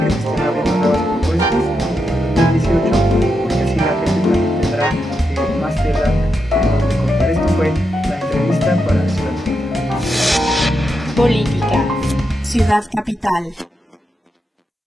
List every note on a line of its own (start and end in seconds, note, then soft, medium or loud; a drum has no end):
0.09 0.36 A2 medium
0.09 snare medium
0.09 hi-hat pedal medium
0.09 ride medium
0.24 0.36 A3 medium
0.24 0.36 D#4 medium
0.24 0.35 G4 medium
0.24 0.35 C5 medium
0.24 ride soft
0.36 0.64 A#2 medium
0.36 0.54 F3 medium
0.36 0.53 A#3 medium
0.36 0.52 D4 medium
0.36 0.48 F4 medium
0.36 0.53 A4 medium
0.36 0.48 A#4 medium
0.36 0.48 D5 medium
0.36 0.48 A5 medium
0.36 ride medium
0.53 0.62 A3 medium
0.53 0.62 D4 medium
0.53 0.65 F4 medium
0.53 0.65 C5 loud
0.62 0.92 F#2 loud
0.62 0.89 F3 medium
0.62 0.93 A3 medium
0.62 0.90 D4 medium
0.62 0.92 A#4 loud
0.62 snare medium
0.62 hi-hat pedal medium
0.62 ride medium
0.83 1.20 F3 medium
0.83 1.20 A3 medium
0.83 1.20 A#3 medium
0.83 1.20 C4 medium
0.83 1.21 D4 medium
0.83 snare soft
0.83 ride medium
0.91 1.10 F2 medium
0.91 1.18 F3 medium
0.91 1.19 A#3 medium
0.91 1.19 D4 medium
0.91 1.19 A4 medium
0.91 ride medium
1.11 muted upright bass stroke soft
1.22 1.50 E2 medium
1.22 snare medium
1.22 hi-hat pedal medium
1.22 ride medium
1.36 1.46 F3 medium
1.36 1.48 B3 medium
1.36 1.46 D4 medium
1.36 1.47 F4 loud
1.36 1.48 G#4 medium
1.36 1.47 A#4 medium
1.36 1.47 D5 medium
1.36 1.47 G5 loud
1.36 ride soft
1.47 1.78 D2 medium
1.47 1.66 F3 medium
1.47 1.64 A#3 medium
1.47 1.64 D4 medium
1.47 1.66 G4 medium
1.52 ride medium
1.64 1.77 G3 medium
1.64 1.78 A#3 medium
1.64 1.77 D4 medium
1.64 1.78 F4 medium
1.75 1.94 F3 medium
1.75 1.94 A3 medium
1.75 1.94 C4 medium
1.75 1.94 E4 medium
1.79 2.06 A#1 medium
1.79 snare medium
1.79 hi-hat pedal medium
1.79 ride medium
1.93 2.51 E3 medium
1.93 2.51 G#3 medium
1.93 2.51 A#3 medium
1.93 2.51 D#4 medium
1.97 kick medium
1.97 ride soft
2.08 2.35 C2 medium
2.08 ride medium
2.35 2.63 E1 medium
2.35 2.64 E3 soft
2.35 2.64 G#3 soft
2.35 2.65 A#3 soft
2.35 2.65 C4 medium
2.35 2.65 D#4 medium
2.35 2.47 E4 medium
2.35 2.47 A#4 medium
2.35 2.48 C5 medium
2.35 2.47 G#5 medium
2.35 snare medium
2.35 hi-hat pedal medium
2.35 ride medium
2.61 2.80 F1 medium
2.61 2.88 G3 medium
2.61 2.87 A3 medium
2.61 2.88 C4 medium
2.61 2.89 E4 medium
2.61 ride medium
2.82 2.92 F3 medium
2.82 2.92 G3 medium
2.82 2.92 A3 medium
2.82 2.92 C4 medium
2.82 2.92 E4 medium
2.82 muted upright bass stroke soft
2.89 3.20 G1 loud
2.89 3.17 G3 medium
2.89 3.16 A3 medium
2.89 3.16 C4 medium
2.89 3.17 F4 medium
2.93 snare medium
2.93 hi-hat pedal medium
2.93 ride medium
3.10 3.20 F3 medium
3.10 3.20 G3 medium
3.10 3.20 A3 medium
3.10 3.20 C4 medium
3.10 3.21 F4 medium
3.10 ride medium
3.17 3.47 E3 medium
3.17 3.44 A3 medium
3.17 3.45 C4 medium
3.17 3.47 G4 medium
3.21 3.48 A#1 medium
3.21 ride medium
3.46 3.77 C2 medium
3.46 3.75 G3 medium
3.46 3.76 A3 medium
3.46 3.76 C4 medium
3.46 3.76 F4 medium
3.50 snare medium
3.50 hi-hat pedal medium
3.50 ride medium
3.67 ride soft
3.75 4.05 E2 medium
3.75 4.30 G3 medium
3.75 4.29 A#3 medium
3.75 4.29 D4 medium
3.75 4.29 E4 medium
3.75 3.89 E4 medium
3.75 3.89 A#4 medium
3.75 3.89 D5 medium
3.75 3.89 G5 medium
3.75 ride medium
4.06 4.33 F#2 loud
4.06 snare medium
4.06 hi-hat pedal medium
4.06 ride medium
4.23 4.61 F3 medium
4.23 4.61 A3 medium
4.23 4.61 C4 medium
4.23 4.61 D#4 medium
4.23 4.61 F4 medium
4.23 ride soft
4.31 4.61 F2 medium
4.31 4.79 A3 medium
4.31 4.78 C4 medium
4.31 4.79 D#4 medium
4.31 4.78 F4 medium
4.31 ride medium
4.62 4.90 A2 medium
4.62 snare medium
4.62 hi-hat pedal soft
4.62 ride medium
4.79 4.87 G#4 medium
4.79 4.87 C5 medium
4.79 4.87 C#5 medium
4.79 4.87 A#5 loud
4.79 ride medium
4.90 5.18 F2 medium
4.90 5.12 C#3 soft
4.90 5.12 G#3 soft
4.90 5.13 C4 medium
4.90 ride medium
5.01 snare soft
5.09 5.35 F5 medium
5.09 snare soft
5.19 5.46 D#2 medium
5.19 hi-hat pedal medium
5.19 ride medium
5.35 5.44 C#3 medium
5.35 5.44 A#3 medium
5.35 5.44 C4 medium
5.35 5.43 G#4 medium
5.35 5.63 C#5 medium
5.35 ride medium
5.47 5.75 C#2 medium
5.47 5.63 C#3 soft
5.47 5.63 G#3 soft
5.47 5.64 C4 soft
5.66 5.77 D#5 medium
5.76 6.03 F#1 medium
5.76 5.94 F5 medium
5.76 hi-hat pedal medium
5.76 ride medium
5.93 6.21 D#5 medium
5.93 snare soft
5.93 ride soft
6.04 6.32 F1 medium
6.04 6.26 D#3 soft
6.04 6.26 G#3 soft
6.04 6.26 B3 medium
6.04 ride medium
6.33 6.61 A#1 medium
6.33 hi-hat pedal soft
6.33 ride medium
6.51 6.88 E3 medium
6.51 6.88 G#3 medium
6.51 6.88 D4 medium
6.51 6.88 F#4 medium
6.51 6.77 E5 medium
6.51 ride soft
6.61 6.89 G#1 medium
6.61 7.16 F#3 soft
6.61 7.17 G#3 soft
6.61 7.17 D4 medium
6.61 ride medium
6.80 7.07 C#5 medium
6.80 ride soft
6.90 7.18 B1 medium
6.90 hi-hat pedal medium
6.90 ride medium
7.08 7.19 D5 medium
7.08 ride soft
7.19 7.46 D#2 medium
7.19 7.36 E5 medium
7.19 ride medium
7.35 7.74 D#3 medium
7.35 7.73 F3 soft
7.35 7.73 F#3 soft
7.35 7.74 A#3 medium
7.35 7.74 C#4 soft
7.35 7.74 C#4 medium
7.35 7.74 D#4 loud
7.35 7.62 D#5 medium
7.35 kick soft
7.46 7.74 F2 medium
7.46 hi-hat pedal medium
7.46 ride medium
7.65 ride soft
7.75 8.03 F#2 medium
7.75 ride medium
7.93 8.19 F#5 medium
8.03 8.32 C#3 medium
8.03 hi-hat pedal medium
8.03 ride medium
8.21 8.47 C#5 medium
8.21 ride soft
8.32 8.60 B2 medium
8.32 8.87 D#3 soft
8.32 8.44 D#3 medium
8.32 8.88 A3 soft
8.32 8.44 B3 medium
8.32 8.44 C#4 medium
8.32 8.89 C#4 medium
8.32 8.44 A4 medium
8.32 ride medium
8.50 8.61 D#5 medium
8.61 8.88 G#2 medium
8.61 8.78 E5 medium
8.61 hi-hat pedal medium
8.61 ride medium
8.78 9.04 D#5 medium
8.89 9.16 F#2 medium
8.89 9.04 D#3 soft
8.89 9.05 A3 soft
8.89 9.05 C#4 soft
8.89 ride medium
9.07 snare soft
9.15 9.45 D#2 medium
9.15 9.45 D#3 medium
9.15 9.45 B3 medium
9.15 9.45 C#4 medium
9.15 9.45 A4 medium
9.15 hi-hat pedal soft
9.15 ride medium
9.36 snare soft
9.45 9.73 C#2 medium
9.45 10.00 C#3 soft
9.45 10.00 G#3 soft
9.45 10.00 C4 medium
9.45 ride medium
9.72 10.02 C2 medium
9.72 9.74 E5 soft
9.72 hi-hat pedal medium
9.72 ride medium
9.76 10.17 F5 medium
9.88 9.97 F3 medium
9.88 9.97 B3 medium
9.88 9.98 D#4 medium
9.88 9.97 G4 loud
9.88 ride soft
10.02 10.30 B1 medium
10.02 10.23 F3 soft
10.02 10.23 B3 soft
10.02 10.23 D#4 soft
10.02 ride medium
10.20 10.31 D#5 medium
10.20 snare soft
10.20 ride soft
10.31 10.59 A#1 medium
10.31 10.60 F3 medium
10.31 10.60 B3 medium
10.31 10.60 D#4 medium
10.31 10.60 A#4 loud
10.31 10.48 G5 medium
10.31 hi-hat pedal medium
10.31 ride medium
10.47 10.85 A#5 medium
10.47 ride soft
10.59 10.87 C2 medium
10.59 11.13 D#3 soft
10.59 11.13 A#3 soft
10.59 11.14 D4 medium
10.59 ride medium
10.88 11.16 D2 medium
10.88 hi-hat pedal medium
10.88 ride medium
10.98 snare soft
11.05 snare soft
11.05 ride soft
11.16 11.44 B1 medium
11.16 11.59 D#3 soft
11.16 11.59 G#3 soft
11.16 11.60 A3 soft
11.16 11.60 C#4 medium
11.16 11.59 A5 medium
11.16 ride medium
11.45 11.73 G#1 medium
11.45 hi-hat pedal medium
11.45 ride medium
11.60 11.69 C#3 medium
11.60 11.69 A#3 medium
11.60 11.69 C4 medium
11.60 11.68 G#4 loud
11.60 11.73 G#5 medium
11.60 ride soft
11.72 11.89 A#1 medium
11.72 12.16 C#3 medium
11.72 12.16 G#3 soft
11.72 12.16 C4 medium
11.72 11.90 A#5 medium
11.72 ride medium
11.90 12.27 C6 medium
11.90 muted upright bass stroke soft
12.01 12.29 C2 medium
12.01 hi-hat pedal medium
12.01 ride medium
12.19 kick medium
12.19 ride medium
12.30 12.57 C#2 medium
12.30 ride medium
12.59 12.72 F2 loud
12.59 12.72 F5 medium
12.59 hi-hat pedal medium
12.59 ride medium
12.68 snare soft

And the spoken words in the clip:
que se estén abriendo nuevas propuestas como al 2018, porque así la gente también tendrá eh, más tela de donde cortar. Esto fue la entrevista para Ciudad Capital. Política. Ciudad Capital.